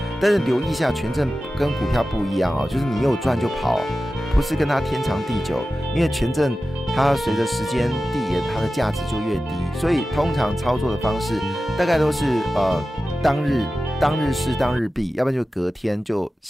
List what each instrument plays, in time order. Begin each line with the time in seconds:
Already playing: steel-string acoustic guitar A#2 F3 F4, woodwind section A#3 D4 A5
0.00 fingered electric bass A#1, tenor saxophone D3, muted trumpet A#4
0.10 steel-string acoustic guitar F4, clean electric guitar A#4
0.24 clean electric guitar C5
0.37 fingered electric bass A#2, tenor saxophone D3, steel-string acoustic guitar F4, muted trumpet A#4
0.50 clean electric guitar A#4
0.62 fingered electric bass F1, tenor saxophone C3, steel-string acoustic guitar F3, woodwind section C4 F4 D#5, muted trumpet A4, clean electric guitar C5
0.75 clean electric guitar A4
0.89 fingered electric bass D#2, steel-string acoustic guitar F4, clean electric guitar C5
1.03 tenor saxophone D3, muted trumpet A#4
1.15 fingered electric bass F1, steel-string acoustic guitar F4, muted clean electric guitar stroke
1.28 clean electric guitar G4
1.41 tenor saxophone D#3, steel-string acoustic guitar F4, clean electric guitar A4, muted trumpet C5
1.55 fingered electric bass F1
1.67 clean electric guitar A4
1.80 fingered electric bass D2, clean electric guitar G4
1.93 steel-string acoustic guitar C3, clean electric guitar A4
2.06 fingered electric bass F1, clean electric guitar A4
2.19 steel-string acoustic guitar G3
2.32 clean electric guitar C5
2.45 fingered electric bass A1, steel-string acoustic guitar A3, clean electric guitar A#4
2.59 clean electric guitar C5
2.71 fingered electric bass A#1, tenor saxophone A2, steel-string acoustic guitar A#2, woodwind section F3 D4 A5, muted trumpet F4, muted clean electric guitar stroke
2.96 fingered electric bass D2, steel-string acoustic guitar D4, clean electric guitar A#4
3.11 clean electric guitar A4
3.22 fingered electric bass F2, tenor saxophone A#2, steel-string acoustic guitar F4, muted trumpet G4, clean electric guitar C5
3.35 tenor saxophone C3, muted trumpet A4
3.48 steel-string acoustic guitar F3 F4, clean electric guitar D5
3.61 fingered electric bass A#1, clean electric guitar A#4
3.73 tenor saxophone D3, muted trumpet A4, clean electric guitar C5
3.87 fingered electric bass A#1, clean electric guitar A#4
4.01 steel-string acoustic guitar F3
4.13 fingered electric bass A#1, tenor saxophone D3, muted trumpet A#4, clean electric guitar C5
4.26 steel-string acoustic guitar F4, clean electric guitar A#4
4.41 clean electric guitar C5
4.54 fingered electric bass F#1, tenor saxophone C3, steel-string acoustic guitar F4, muted trumpet A4
4.66 clean electric guitar A#4
4.79 fingered electric bass F1, steel-string acoustic guitar F3, woodwind section A3 D#4 F4, muted clean electric guitar stroke
4.92 clean electric guitar A4
5.05 fingered electric bass D#2, steel-string acoustic guitar D#4, clean electric guitar C5
5.30 fingered electric bass F1, steel-string acoustic guitar D#4, clean electric guitar A4
5.44 clean electric guitar G4
5.57 steel-string acoustic guitar C4 D#4, clean electric guitar A4
5.70 fingered electric bass F1
5.83 clean electric guitar A4
5.96 fingered electric bass D2, clean electric guitar G4
6.09 steel-string acoustic guitar C3, clean electric guitar A4
6.23 fingered electric bass F1, clean electric guitar A4
6.36 steel-string acoustic guitar A4
6.50 clean electric guitar C5
6.62 fingered electric bass F1, steel-string acoustic guitar A4, muted clean electric guitar stroke
6.75 clean electric guitar C5
6.87 fingered electric bass A#1, steel-string acoustic guitar A#2, woodwind section A#3 D4 A5, clean electric guitar A4, muted trumpet A4
7.14 steel-string acoustic guitar F4, clean electric guitar A#4, muted trumpet A#4
7.27 fingered electric bass G2, clean electric guitar A4
7.40 steel-string acoustic guitar D4, clean electric guitar C5
7.52 fingered electric bass A#1
7.66 steel-string acoustic guitar F3 F4, clean electric guitar D5
7.77 fingered electric bass D2, clean electric guitar A#4
7.91 steel-string acoustic guitar F4, muted trumpet A4, clean electric guitar C5
8.04 fingered electric bass A#1, clean electric guitar A#4
8.19 steel-string acoustic guitar F4
8.30 fingered electric bass A#1, clean electric guitar C5
8.43 steel-string acoustic guitar A#2 D4, clean electric guitar A#4
8.56 fingered electric bass D2, steel-string acoustic guitar F4, clean electric guitar C5
8.71 steel-string acoustic guitar F4
8.82 fingered electric bass A1
8.94 fingered electric bass F1, woodwind section A3 D#4 F4, muted trumpet F4, clean electric guitar C5, muted steel-string acoustic guitar stroke
9.08 clean electric guitar A4
9.20 clean electric guitar C5
9.24 steel-string acoustic guitar D#4
9.34 fingered electric bass D#2, muted trumpet F4
9.46 steel-string acoustic guitar D#4, clean electric guitar A4
9.59 fingered electric bass F1, clean electric guitar G4
9.74 steel-string acoustic guitar C4 D#4, muted trumpet G4
9.85 fingered electric bass C2
9.98 steel-string acoustic guitar D#4, clean electric guitar A4, muted trumpet A4
10.10 fingered electric bass F1, clean electric guitar G4
10.24 fingered electric bass F1, steel-string acoustic guitar D#4, clean electric guitar A4
10.37 clean electric guitar A4
10.50 fingered electric bass F1, muted steel-string acoustic guitar stroke
10.62 clean electric guitar C5
10.75 fingered electric bass F1, steel-string acoustic guitar A3, clean electric guitar A#4
10.89 clean electric guitar C5
11.01 fingered electric bass A#1, steel-string acoustic guitar A#2, woodwind section A#3 D4 A5, clean electric guitar A4, muted trumpet A4
11.27 steel-string acoustic guitar F4, clean electric guitar A#4, muted trumpet A#4
11.40 fingered electric bass G2, clean electric guitar A4
11.54 steel-string acoustic guitar D4, clean electric guitar C5
11.68 fingered electric bass A#1
11.79 steel-string acoustic guitar F3 F4, clean electric guitar D5
11.92 fingered electric bass D2, clean electric guitar A#4
12.05 steel-string acoustic guitar F4, muted trumpet A4, muted clean electric guitar stroke
12.17 fingered electric bass A#1, clean electric guitar A#4
12.34 steel-string acoustic guitar F4
12.44 fingered electric bass A#1, clean electric guitar C5
12.56 steel-string acoustic guitar A#2 D4, clean electric guitar A#4
12.70 fingered electric bass D2, steel-string acoustic guitar F4, clean electric guitar C5
12.85 steel-string acoustic guitar F4
12.95 fingered electric bass A1, clean electric guitar A#4
13.02 muted trumpet G4
13.07 fingered electric bass F1, steel-string acoustic guitar F3, woodwind section A3 D#4 F4, muted trumpet F4, clean electric guitar C5
13.21 clean electric guitar F4
13.33 steel-string acoustic guitar D#4, clean electric guitar C5
13.48 fingered electric bass D#2, muted trumpet F4
13.59 steel-string acoustic guitar D#4, clean electric guitar A4
13.72 fingered electric bass F1, clean electric guitar G4
13.85 steel-string acoustic guitar C4 D#4, muted trumpet G4, clean electric guitar A4
14.00 fingered electric bass C2
14.11 steel-string acoustic guitar D#4, clean electric guitar A4, muted trumpet A4
14.25 fingered electric bass F1, clean electric guitar G4
14.37 fingered electric bass F1, steel-string acoustic guitar D#4, clean electric guitar A4
14.50 clean electric guitar A4
14.64 fingered electric bass F1, steel-string acoustic guitar C3 D#4
14.76 clean electric guitar C5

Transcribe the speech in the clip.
但是留意一下，权证跟股票不一样哦，就是你有赚就跑。不是跟它天长地久，因为权证它随着时间递延，它的价值就越低，所以通常操作的方式大概都是呃当日当日是当日币，要不然就隔天就